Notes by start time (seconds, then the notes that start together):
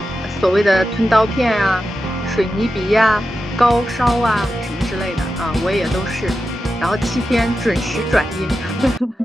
Already playing: F2 F3 A#3
0.00 F2 C3 F3 F4
0.09 F1
0.19 F2 C3 C4
0.36 F2 C3 F3
0.47 F2
0.55 F2 C3 A#3
0.72 A#1 A#2 F3 A#3
0.92 A#1 A#2 F3
1.03 A#1
1.10 A#2 D3 F3
1.28 D2 A#2 F3 A#3
1.48 A#2 F3 A#3 F4
1.57 A#1
1.66 A#2 F3 D4
1.84 A#2 D3 F3
1.95 C2
2.03 F1 F2 C3 F3
2.22 F2 C3 F3
2.42 F1 F2 C3
2.51 F1
2.60 F2 C3 F3
2.78 A1 F2 C3 A#3
2.96 F2 C3 F3 F4
3.07 F1
3.15 F1 F2 C3 C4
3.33 G1 F2 C3 F3
3.51 A1 F2 C3 A#3
3.70 A#1 A#2 F3 A#3, kick, closed hi-hat
3.87 A#1 A#2 F3, closed hi-hat
3.99 A#1
4.06 A#2 F3, kick, snare, closed hi-hat
4.23 D#2 A#2 F3 A#3, closed hi-hat
4.36 snare
4.41 A#2 F3 A#3 F4, kick, closed hi-hat
4.53 A#1
4.61 A#2 F3 C#4, closed hi-hat
4.80 A#2 F3, kick, snare, closed hi-hat
4.90 F#1
4.97 A#2 F3 A#3, closed hi-hat
5.15 F1 F2 C3 F3, kick, closed hi-hat
5.34 F1 F2 C3, closed hi-hat
5.46 F1
5.53 F2 C3 F3, kick, snare, closed hi-hat
5.72 A1 F2 C3 A#3, closed hi-hat
5.84 snare
5.90 F2 C3 F3 F4, kick, closed hi-hat
5.99 F1
6.09 F2 C3 C4, closed hi-hat
6.27 F2 C3 F3, kick, snare, closed hi-hat
6.36 A1
6.46 F2 C3 A#3, closed hi-hat
6.64 A#1 A#2 F3 A#3, kick, closed hi-hat
6.83 A#1 A#2 F3, closed hi-hat
6.93 A#1
7.02 A#2 D3 F3, kick, snare, closed hi-hat
7.20 D2 A#2 F3 A#3, closed hi-hat
7.31 snare
7.38 A#2 F3 A#3 F4, kick, closed hi-hat
7.48 A#1
7.56 A#2 F3 D4, closed hi-hat
7.75 A#2 D3 F3, kick, snare, closed hi-hat
7.84 A#1
7.94 D#2 D#3 G3 A#3, closed hi-hat
8.05 snare
8.12 D#3 G3 A#3, kick, closed hi-hat
8.31 D#2 D#3 G3, closed hi-hat
8.40 D#2
8.49 D#3 G3, kick, snare, closed hi-hat
8.67 G2 D#3 G3 A#3, closed hi-hat
8.78 snare
8.86 D#3 G3 A#3 G4, kick, closed hi-hat